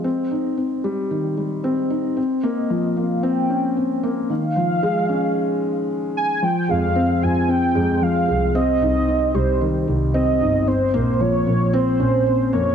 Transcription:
X:1
M:4/4
L:1/8
Q:1/4=113
K:Fm
V:1 name="Soft synth lead"
e c2 z4 z | z e2 f g3 z | f6 z a | g f2 a g2 f2 |
e3 c2 z e2 | c2 d2 c3 d |]
V:2 name="Felt piano"
C E C G, E, G, C E | C B, F, B, C D C B, | E, F, A, D z4 | F, A, C F C A, F, A, |
C E C G, E, G, C E | C B, F, B, C D C B, |]
V:3 name="Double bass section" clef=bass
z8 | z8 | z8 | z F,, z F,, z F,, z C,, |
z C,, z C,, z C,, z G,,, | z B,,, z B,,, z B,,, z F,, |]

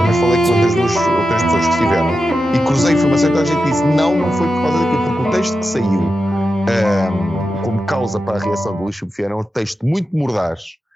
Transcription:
X:1
M:6/8
L:1/16
Q:3/8=40
K:C
V:1 name="Grand piano"
F,,2 G2 [db]2 E,,2 G2 [cc']2 | F,,2 A2 [da]2 ^F,,2 A2 [^dc']2 | G,,2 G2 [ec']2 G,,2 G2 [db]2 |]
V:2 name="Cello"
F3 G E4- E F C2 | D3 E D2 B,4 A,2 | G,8- G,2 z2 |]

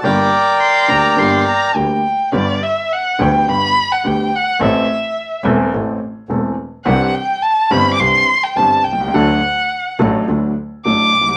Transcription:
X:1
M:4/4
L:1/16
Q:1/4=105
K:Gm
V:1 name="Violin"
z4 c'2 b2 c'2 b2 g4 | [K:G] d2 e2 f2 g2 b3 f g2 f2 | e6 z8 z2 | f2 g2 a2 b3/2 d'/2 c'3 g a2 g2 |
f6 z6 d'4 |]
V:2 name="Bandoneon"
[Bdg]12 z4 | [K:G] z16 | z16 | z16 |
z16 |]
V:3 name="Upright piano" clef=bass
[G,,,G,,D,G,B,G]2 z4 [D,,D,G,B,G]2 [G,,,G,,D,G,B,G]2 z2 [D,,D,G,B,G]2 z2 | [K:G] [G,,,G,,D,G,B,G]2 z4 [D,,D,G,B,G]2 [G,,,G,,D,G,B,G]2 z2 [D,,D,G,B,G]2 z2 | [A,,,A,,E,A,CA]2 z4 [E,,,E,,E,A,CA]2 [A,,,A,,E,A,CA]2 z2 [E,,,E,,E,A,CA]2 z2 | [C,,C,E,CDG]2 z4 [G,,,G,,E,CDG]2 [C,,C,E,CDG]2 z2 [G,,,G,,E,CDG]2 z/2 B,,,/2 C,,/2 ^C,,/2 |
[D,,D,F,A,DA]2 z4 [A,,,A,,F,A,DA]2 [D,,D,F,A,DA]2 z2 [A,,,A,,F,A,DA]2 z/2 B,,,/2 C,,/2 z/2 |]
V:4 name="Double bass" clef=bass
G,,,2 z4 D,,2 G,,,2 z2 D,,2 z2 | [K:G] G,,,2 z4 D,,2 G,,,2 z2 D,,2 z2 | A,,,2 z4 E,,,2 A,,,2 z2 E,,,2 z2 | C,,2 z4 G,,,2 C,,2 z2 G,,,2 C,,2 |
D,,2 z4 A,,,2 D,,2 z2 A,,,2 C,,2 |]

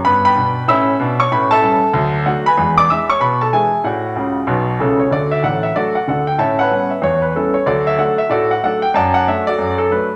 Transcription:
X:1
M:4/4
L:1/8
Q:"Swing" 1/4=188
K:D
V:1 name="Grand piano"
[Bb] [Bgb]3 [ebe']3 [cc'] | [Bb] [Aea]4- [Aea] [Ff] [B^gb]- | [B^gb] [dd'] [ee'] [cc'] [Bb] [Aa] [^Geg]2 | [Fdf]6 [CEA] c |
[FAd] e [Adf] e [FAd] f [Adf] g | [cea] [Bcf]2 e c B [CEA] c | [FAd] e [Adf] e [FAd] f [Adf] g | [dfa] f e [FAd]2 A B z |]
V:2 name="Grand piano" clef=bass
[G,,B,]2 [B,,D]2 [A,,C]2 [B,,D]2 | [A,,C]2 [G,CE]2 [D,,F,]2 [F,A,D]2 | [E,,^G,]2 [E,G,D]2 B,,2 [E,G,D]2 | A,,2 [C,,C,]2 [B,,,B,,]2 [C,,C,]2 |
[D,,D,]2 [A,,,A,,]2 [F,A,D]2 [D,,D,]2 | [A,,C]2 [G,B,C]2 E,,2 [G,B,]2 | [D,,F,]2 [F,A,D]2 A,,2 [F,A,D]2 | F,,2 [F,A,D]2 F,,2 [F,A,D]2 |]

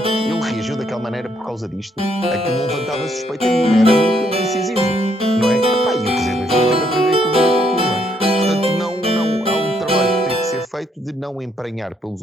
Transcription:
X:1
M:4/4
L:1/16
Q:1/4=69
K:Am
V:1 name="Harpsichord"
A12- A2 ^f2 | [K:Em] [GBe]2 d2 c3 B A2 G2 [B,^DF] E F A | [B,EG]2 A2 [EGB] d c2 d2 e2 [EGB]2 a2 |]
V:2 name="Harpsichord" clef=bass
A,8 G, F, E, D, C,2 B,, A,, | [K:Em] E,2 F,2 G,2 A,2 B,2 B,,2 ^D,4 | E,2 F,2 G,4 A,2 G,2 F,2 E,2 |]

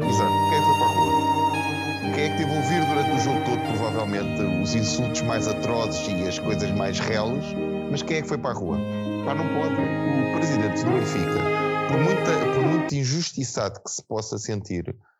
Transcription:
X:1
M:4/4
L:1/16
Q:1/4=55
K:Ab
V:1 name="Violin"
b6 a2 g6 f2 | e12- e2 z2 | c2 B2 A4 f2 e6 |]
V:2 name="Cello"
E,8 E,8 | E,8 G,8 | z2 D2 E4 A4 B A G E |]
V:3 name="Grand piano"
G,,4 [DEB]4 G,,4 [DEB]4 | E,,4 [CEA]4 E,,4 [B,EG]4 | (3A,,2 E2 C2 (3E,2 C2 E2 (3E,2 E2 C2 (3E,2 C2 E2 |]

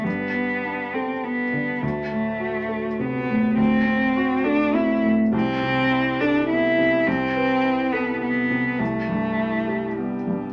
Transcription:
X:1
M:3/4
L:1/8
Q:1/4=103
K:Ador
V:1 name="Cello"
B,3 C B,2 | A,4 B,2 | C3 D E z | C3 D E2 |
C3 B, B,2 | A,4 G,2 |]
V:2 name="Felt piano"
[G,,D,] B, D A B, D, | D,, A,, F A C, A,, | D,, C F A C A,, | C,, C, E A B, C, |
C,, B E A B, C, | C,, G,, E G B, G,, |]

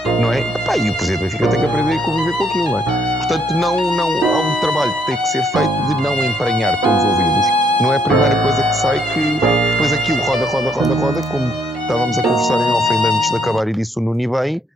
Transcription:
X:1
M:6/8
L:1/16
Q:3/8=44
K:Ebm
V:1 name="Violin"
f6 g a b c' b a | ^f2 a2 b2 =b4 f2 | a2 f2 g2 a6 | ^f4 =f2 f4 =d2 |
e4 g2 b6 |]
V:2 name="Grand piano"
[B,,,FBe]6 [B,,,FB=d]6 | =B,,,6 [^D^F^d]6 | A,,,6 [CFf]6 | [=A,,,=C=Ae]6 [B,,,B,_A=d]6 |
E,,6 [B,Ge]6 |]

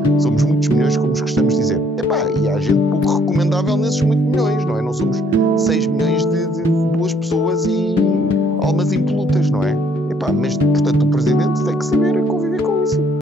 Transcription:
X:1
M:4/4
L:1/8
Q:"Swing 16ths" 1/4=91
K:Glyd
V:1 name="Handpan"
D2 F2 D2 A2 | D D2 B,2 F2 E | E2 A2 E2 A2 | D D2 B,2 F2 E |
D2 F2 D2 A2 |]
V:2 name="Handpan" clef=bass
D, D, A,2 A,3 D, | G, G, D,2 D,3 G, | A, A, E,2 E,3 A, | G, G, D,2 D,3 G, |
D, D, A,2 A,3 D, |]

